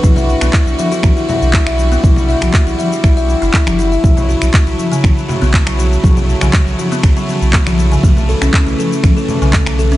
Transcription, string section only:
\new Staff \with { instrumentName = "String section" } { \clef bass \time 4/4 \key e \dorian \tempo 4 = 120 << { <d e' fis'>1~ | <d e' fis'>1 | <cis a>1~ | <cis a>1~ |
<cis a>1 | } \\ { g1~ | g1 | fis1~ | fis1 |
e1 | } >> }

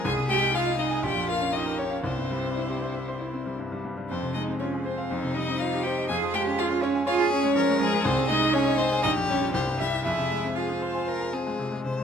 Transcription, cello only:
\new Staff \with { instrumentName = "Cello" } { \time 4/4 \key f \minor \tempo 4 = 120 aes'8 g'8 f'8 ees'8 g'8 f'8 ees'8 des'8 | c'2. r4 | c'8 ees'8 des'8 c'4 ees'8 f'8 g'8 | aes'8 g'8 f'8 des'8 f'8 des'4 aes8 |
c'8 ees'8 des'8 c'8 ees'8 des'8 c'8 e'8 | e'4 f'2 r4 | }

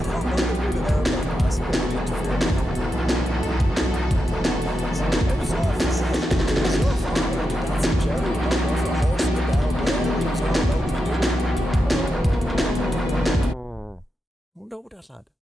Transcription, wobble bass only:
\new Staff \with { instrumentName = "Wobble bass" } { \clef bass \time 4/4 \key e \minor \tempo 4 = 177 e,,8 b,,4. e,,4. e,,8 | e,,4 e,,4. fis,,8 e,,4 | e,,8 b,,4. b,,2 | e,,4 e,,4. fis,,8 e,,4 |
e,,8 b,,4. r8 fis,,4. | e,,4 e,,4. fis,,8 e,,4 | e,,8 b,,4. b,,2 | e,,4 e,,4. fis,,8 e,,4 |
e,,8 b,,4. e,,4. e,,8 | e,,4 e,,4. fis,,8 e,,4 | }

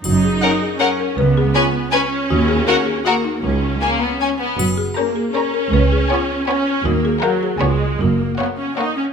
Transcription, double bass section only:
\new Staff \with { instrumentName = "Double bass section" } { \clef bass \time 3/4 \key fis \major \tempo 4 = 159 fis,,4 r2 | cis,4 r2 | dis,4 r2 | cis,4 r2 |
fis,,4 r2 | cis,4 r2 | dis,4 r4 cis,4 | fis,,4 r2 | }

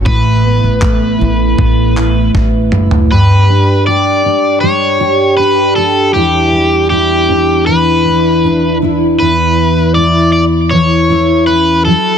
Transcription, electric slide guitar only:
\new Staff \with { instrumentName = "Electric slide guitar" } { \time 4/4 \key g \lydian \tempo 4 = 79 b'2. r4 | b'4 d''4 cis''4 b'8 a'8 | g'4 g'4 b'4. r8 | b'4 d''8 d''8 cis''4 b'8 a'8 | }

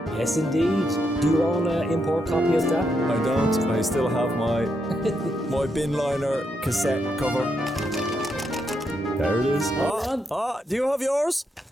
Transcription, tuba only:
\new Staff \with { instrumentName = "Tuba" } { \clef bass \time 6/8 \key ees \major \tempo 4. = 109 aes,4. aes,4. | g,4. g,4. | f,4. c,4. | f,4. bes,,4. |
ees,4. bes,,4. | ees,4. bes,,4. | g,4. d,4. | aes,4. ees,4. |
g,4. g,4. | }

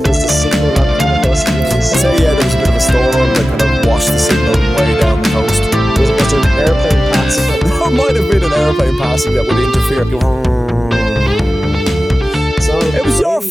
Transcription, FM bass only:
\new Staff \with { instrumentName = "FM bass" } { \clef bass \time 4/4 \key d \minor \tempo 4 = 127 d,8 d,8 d,8 c,8 d,8 d,8 d,8 bes,,8 | c,8 c,8 c,8 bes,,8 c,8 c,8 c,8 c,8 | d,8 d,8 d,8 c,8 d,8 d,8 d,8 g,,8 | a,,8 a,,8 a,,8 g,,8 c,8 c,8 c,8 c,8 |
d,8 d,8 d,8 c,8 d,8 d,8 d,8 g,,8 | a,,8 a,,8 a,,8 g,,8 a,,8 a,,8 a,,8 c,8 | d,8 d,8 d,8 c,8 d,8 d,8 d,8 g,,8 | }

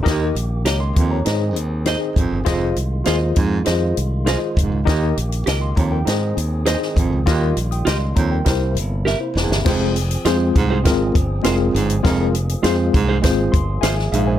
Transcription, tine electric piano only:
\new Staff \with { instrumentName = "Tine electric piano" } { \time 4/4 \key f \minor \tempo 4 = 100 << { r4 <des'' bes''>16 <ees'' c'''>8 <des'' bes''>8 r4. r16 | r1 | r4 r16 <ees'' c'''>16 <des'' bes''>16 <bes' g''>8 r4. r16 | r8. <g'' ees'''>16 <ees'' c'''>8 <des'' bes''>16 <bes' g''>8 r8. bes'16 <e' c''>8 <g' e''>16~ |
<g' e''>16 r2. r8. | r2 r8 c'''8 <aes' e'' aes''>8 <aes' e'' f''>16 <c'' aes''>16 | } \\ { <ees' g' bes' ees''>8 r4. <ees' aes' c'' ees''>8 r8 <ees' aes' c'' ees''>8 r8 | <f' aes' c'' ees''>8 r8 <f' aes' c'' ees''>8 r8 <f' aes' c'' ees''>8 r8 <f' aes' c'' ees''>8 r8 | <ees' g' bes' ees''>8 r4. <ees' aes' c'' ees''>8 r8 <ees' aes' c'' ees''>8 r8 | <f' g' bes' ees''>8 r4. <e' g' bes' c''>8 r4. |
<aes c' f' aes' c''>8 r8 <aes c' f' aes' c''>8 r8 <aes c' f' aes' bes'>8 r8 <aes c' f' aes' bes'>8 r8 | <aes c' f' aes' bes'>8 r8 <aes c' f' aes' c''>8 r8 <aes c' f' aes' c''>8 r4. | } >> }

